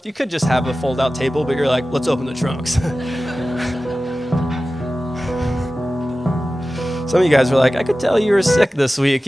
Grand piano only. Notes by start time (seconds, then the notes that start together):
0.42 E2
0.93 B2
1.44 B3
1.92 B2
2.42 E2
2.90 B3
3.38 B2
3.85 B3
4.32 E2
4.80 B2
5.28 B3
5.77 B2
6.26 E2
6.78 B3
7.32 B2
7.90 B3
8.46 E2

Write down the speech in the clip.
You could just have a fold out table, but you're like, let's open the trunks. Some of you guys were like, I could tell you were sick this week.